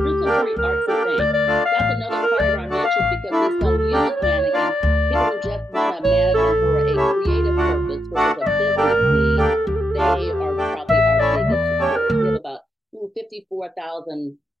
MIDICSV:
0, 0, Header, 1, 4, 480
1, 0, Start_track
1, 0, Key_signature, -1, "minor"
1, 0, Tempo, 607903
1, 931, Time_signature, 2, 2, 24, 8
1, 9786, End_track
2, 0, Start_track
2, 0, Title_t, "Clarinet"
2, 0, Program_c, 0, 71
2, 0, Note_on_c, 0, 67, 91
2, 234, Note_on_c, 0, 70, 81
2, 246, Note_off_c, 0, 67, 0
2, 336, Note_on_c, 0, 69, 71
2, 348, Note_off_c, 0, 70, 0
2, 453, Note_off_c, 0, 69, 0
2, 457, Note_on_c, 0, 70, 75
2, 677, Note_off_c, 0, 70, 0
2, 689, Note_on_c, 0, 69, 74
2, 811, Note_on_c, 0, 70, 87
2, 823, Note_off_c, 0, 69, 0
2, 941, Note_on_c, 0, 74, 99
2, 953, Note_off_c, 0, 70, 0
2, 1049, Note_off_c, 0, 74, 0
2, 1054, Note_on_c, 0, 74, 89
2, 1276, Note_off_c, 0, 74, 0
2, 1306, Note_on_c, 0, 77, 82
2, 1523, Note_off_c, 0, 77, 0
2, 1654, Note_on_c, 0, 69, 69
2, 1759, Note_off_c, 0, 69, 0
2, 1763, Note_on_c, 0, 70, 83
2, 1881, Note_on_c, 0, 74, 90
2, 1893, Note_off_c, 0, 70, 0
2, 2007, Note_off_c, 0, 74, 0
2, 2246, Note_on_c, 0, 77, 80
2, 2473, Note_off_c, 0, 77, 0
2, 2616, Note_on_c, 0, 64, 71
2, 2729, Note_on_c, 0, 65, 80
2, 2741, Note_off_c, 0, 64, 0
2, 2880, Note_on_c, 0, 69, 94
2, 2892, Note_off_c, 0, 65, 0
2, 2981, Note_off_c, 0, 69, 0
2, 2985, Note_on_c, 0, 69, 72
2, 3231, Note_on_c, 0, 73, 68
2, 3243, Note_off_c, 0, 69, 0
2, 3247, Note_off_c, 0, 73, 0
2, 3285, Note_on_c, 0, 73, 63
2, 3333, Note_off_c, 0, 73, 0
2, 3338, Note_on_c, 0, 74, 91
2, 3458, Note_on_c, 0, 73, 80
2, 3470, Note_off_c, 0, 74, 0
2, 3591, Note_on_c, 0, 74, 73
2, 3603, Note_off_c, 0, 73, 0
2, 4541, Note_off_c, 0, 74, 0
2, 4767, Note_on_c, 0, 73, 91
2, 4992, Note_off_c, 0, 73, 0
2, 5008, Note_on_c, 0, 69, 78
2, 5481, Note_on_c, 0, 67, 84
2, 5493, Note_off_c, 0, 69, 0
2, 5726, Note_off_c, 0, 67, 0
2, 5739, Note_on_c, 0, 65, 80
2, 6422, Note_off_c, 0, 65, 0
2, 6639, Note_on_c, 0, 76, 72
2, 6684, Note_on_c, 0, 74, 119
2, 6695, Note_off_c, 0, 76, 0
2, 6925, Note_off_c, 0, 74, 0
2, 6929, Note_on_c, 0, 70, 92
2, 7376, Note_off_c, 0, 70, 0
2, 7406, Note_on_c, 0, 69, 79
2, 7629, Note_off_c, 0, 69, 0
2, 7636, Note_on_c, 0, 67, 59
2, 7704, Note_on_c, 0, 69, 62
2, 7715, Note_off_c, 0, 67, 0
2, 7743, Note_on_c, 0, 67, 54
2, 7755, Note_off_c, 0, 69, 0
2, 7824, Note_on_c, 0, 69, 62
2, 7836, Note_off_c, 0, 67, 0
2, 7888, Note_on_c, 0, 67, 61
2, 7900, Note_off_c, 0, 69, 0
2, 7959, Note_on_c, 0, 69, 52
2, 7971, Note_off_c, 0, 67, 0
2, 8017, Note_on_c, 0, 67, 58
2, 8029, Note_off_c, 0, 69, 0
2, 8071, Note_on_c, 0, 69, 62
2, 8083, Note_off_c, 0, 67, 0
2, 8163, Note_on_c, 0, 67, 71
2, 8175, Note_off_c, 0, 69, 0
2, 8371, Note_off_c, 0, 67, 0
2, 8604, Note_on_c, 0, 76, 106
2, 8838, Note_on_c, 0, 74, 85
2, 8850, Note_off_c, 0, 76, 0
2, 8970, Note_on_c, 0, 76, 78
2, 8982, Note_off_c, 0, 74, 0
2, 9098, Note_on_c, 0, 74, 94
2, 9110, Note_off_c, 0, 76, 0
2, 9332, Note_on_c, 0, 73, 81
2, 9344, Note_off_c, 0, 74, 0
2, 9443, Note_on_c, 0, 70, 81
2, 9455, Note_off_c, 0, 73, 0
2, 9573, Note_on_c, 0, 69, 82
2, 9585, Note_off_c, 0, 70, 0
2, 9786, Note_off_c, 0, 69, 0
2, 9786, End_track
3, 0, Start_track
3, 0, Title_t, "Accordion"
3, 0, Program_c, 1, 21
3, 198, Note_on_c, 1, 58, 62
3, 202, Note_on_c, 1, 62, 53
3, 203, Note_on_c, 1, 67, 74
3, 324, Note_off_c, 1, 58, 0
3, 326, Note_off_c, 1, 62, 0
3, 326, Note_off_c, 1, 67, 0
3, 693, Note_on_c, 1, 58, 62
3, 694, Note_on_c, 1, 62, 53
3, 700, Note_on_c, 1, 67, 63
3, 812, Note_off_c, 1, 58, 0
3, 812, Note_off_c, 1, 62, 0
3, 815, Note_off_c, 1, 67, 0
3, 1162, Note_on_c, 1, 62, 57
3, 1165, Note_on_c, 1, 57, 55
3, 1165, Note_on_c, 1, 65, 63
3, 1287, Note_off_c, 1, 62, 0
3, 1288, Note_off_c, 1, 57, 0
3, 1289, Note_off_c, 1, 65, 0
3, 1647, Note_on_c, 1, 57, 53
3, 1656, Note_on_c, 1, 65, 65
3, 1661, Note_on_c, 1, 62, 45
3, 1770, Note_off_c, 1, 57, 0
3, 1775, Note_off_c, 1, 65, 0
3, 1777, Note_off_c, 1, 62, 0
3, 2132, Note_on_c, 1, 57, 58
3, 2136, Note_on_c, 1, 62, 54
3, 2137, Note_on_c, 1, 66, 67
3, 2253, Note_off_c, 1, 57, 0
3, 2255, Note_off_c, 1, 62, 0
3, 2256, Note_off_c, 1, 66, 0
3, 2614, Note_on_c, 1, 57, 53
3, 2618, Note_on_c, 1, 62, 54
3, 2626, Note_on_c, 1, 64, 67
3, 2734, Note_off_c, 1, 57, 0
3, 2736, Note_off_c, 1, 62, 0
3, 2740, Note_off_c, 1, 64, 0
3, 3099, Note_on_c, 1, 58, 56
3, 3101, Note_on_c, 1, 62, 52
3, 3109, Note_on_c, 1, 67, 69
3, 3217, Note_off_c, 1, 58, 0
3, 3217, Note_off_c, 1, 62, 0
3, 3222, Note_off_c, 1, 67, 0
3, 3579, Note_on_c, 1, 62, 52
3, 3581, Note_on_c, 1, 58, 62
3, 3583, Note_on_c, 1, 65, 68
3, 3696, Note_off_c, 1, 62, 0
3, 3697, Note_off_c, 1, 58, 0
3, 3699, Note_off_c, 1, 65, 0
3, 4048, Note_on_c, 1, 57, 64
3, 4052, Note_on_c, 1, 62, 55
3, 4063, Note_on_c, 1, 65, 67
3, 4171, Note_off_c, 1, 57, 0
3, 4172, Note_off_c, 1, 62, 0
3, 4178, Note_off_c, 1, 65, 0
3, 4530, Note_on_c, 1, 57, 68
3, 4534, Note_on_c, 1, 62, 59
3, 4540, Note_on_c, 1, 64, 76
3, 4651, Note_off_c, 1, 57, 0
3, 4653, Note_off_c, 1, 62, 0
3, 4656, Note_off_c, 1, 64, 0
3, 5014, Note_on_c, 1, 57, 61
3, 5020, Note_on_c, 1, 61, 58
3, 5028, Note_on_c, 1, 64, 64
3, 5133, Note_off_c, 1, 57, 0
3, 5136, Note_off_c, 1, 61, 0
3, 5140, Note_off_c, 1, 64, 0
3, 5494, Note_on_c, 1, 57, 52
3, 5501, Note_on_c, 1, 61, 55
3, 5504, Note_on_c, 1, 64, 67
3, 5612, Note_off_c, 1, 57, 0
3, 5616, Note_off_c, 1, 61, 0
3, 5617, Note_off_c, 1, 64, 0
3, 5973, Note_on_c, 1, 57, 58
3, 5980, Note_on_c, 1, 62, 53
3, 5985, Note_on_c, 1, 66, 66
3, 6091, Note_off_c, 1, 57, 0
3, 6095, Note_off_c, 1, 62, 0
3, 6097, Note_off_c, 1, 66, 0
3, 6438, Note_on_c, 1, 57, 73
3, 6442, Note_on_c, 1, 62, 65
3, 6445, Note_on_c, 1, 66, 92
3, 6563, Note_off_c, 1, 57, 0
3, 6565, Note_off_c, 1, 62, 0
3, 6566, Note_off_c, 1, 66, 0
3, 6919, Note_on_c, 1, 58, 63
3, 6925, Note_on_c, 1, 62, 54
3, 6928, Note_on_c, 1, 67, 72
3, 7043, Note_off_c, 1, 58, 0
3, 7046, Note_off_c, 1, 62, 0
3, 7047, Note_off_c, 1, 67, 0
3, 7400, Note_on_c, 1, 58, 53
3, 7407, Note_on_c, 1, 62, 56
3, 7410, Note_on_c, 1, 67, 65
3, 7523, Note_off_c, 1, 58, 0
3, 7526, Note_off_c, 1, 62, 0
3, 7528, Note_off_c, 1, 67, 0
3, 7875, Note_on_c, 1, 57, 63
3, 7881, Note_on_c, 1, 62, 57
3, 7881, Note_on_c, 1, 65, 71
3, 8000, Note_off_c, 1, 57, 0
3, 8003, Note_off_c, 1, 62, 0
3, 8003, Note_off_c, 1, 65, 0
3, 8350, Note_on_c, 1, 57, 57
3, 8352, Note_on_c, 1, 62, 52
3, 8359, Note_on_c, 1, 67, 61
3, 8477, Note_off_c, 1, 57, 0
3, 8478, Note_off_c, 1, 62, 0
3, 8482, Note_off_c, 1, 67, 0
3, 8840, Note_on_c, 1, 57, 58
3, 8844, Note_on_c, 1, 61, 58
3, 8847, Note_on_c, 1, 64, 69
3, 8962, Note_off_c, 1, 57, 0
3, 8964, Note_off_c, 1, 61, 0
3, 8965, Note_off_c, 1, 64, 0
3, 9309, Note_on_c, 1, 57, 58
3, 9319, Note_on_c, 1, 61, 51
3, 9322, Note_on_c, 1, 67, 67
3, 9436, Note_off_c, 1, 57, 0
3, 9441, Note_off_c, 1, 61, 0
3, 9442, Note_off_c, 1, 67, 0
3, 9786, End_track
4, 0, Start_track
4, 0, Title_t, "Upright bass"
4, 0, Program_c, 2, 32
4, 0, Note_on_c, 2, 38, 88
4, 250, Note_off_c, 2, 38, 0
4, 446, Note_on_c, 2, 38, 72
4, 591, Note_off_c, 2, 38, 0
4, 931, Note_on_c, 2, 38, 97
4, 1219, Note_off_c, 2, 38, 0
4, 1417, Note_on_c, 2, 33, 87
4, 1560, Note_off_c, 2, 33, 0
4, 1893, Note_on_c, 2, 38, 88
4, 2181, Note_off_c, 2, 38, 0
4, 2368, Note_on_c, 2, 33, 74
4, 2514, Note_off_c, 2, 33, 0
4, 2850, Note_on_c, 2, 38, 95
4, 3139, Note_off_c, 2, 38, 0
4, 3333, Note_on_c, 2, 38, 81
4, 3477, Note_off_c, 2, 38, 0
4, 3813, Note_on_c, 2, 38, 99
4, 4101, Note_off_c, 2, 38, 0
4, 4293, Note_on_c, 2, 33, 67
4, 4437, Note_off_c, 2, 33, 0
4, 4774, Note_on_c, 2, 33, 77
4, 5247, Note_off_c, 2, 33, 0
4, 5247, Note_on_c, 2, 37, 77
4, 5536, Note_off_c, 2, 37, 0
4, 5725, Note_on_c, 2, 38, 91
4, 6204, Note_off_c, 2, 38, 0
4, 6204, Note_on_c, 2, 33, 85
4, 6493, Note_off_c, 2, 33, 0
4, 6683, Note_on_c, 2, 31, 92
4, 7161, Note_off_c, 2, 31, 0
4, 7161, Note_on_c, 2, 38, 76
4, 7451, Note_off_c, 2, 38, 0
4, 7635, Note_on_c, 2, 38, 89
4, 8122, Note_off_c, 2, 38, 0
4, 8122, Note_on_c, 2, 40, 75
4, 8411, Note_off_c, 2, 40, 0
4, 8596, Note_on_c, 2, 33, 94
4, 9076, Note_off_c, 2, 33, 0
4, 9076, Note_on_c, 2, 40, 75
4, 9366, Note_off_c, 2, 40, 0
4, 9552, Note_on_c, 2, 38, 100
4, 9786, Note_off_c, 2, 38, 0
4, 9786, End_track
0, 0, End_of_file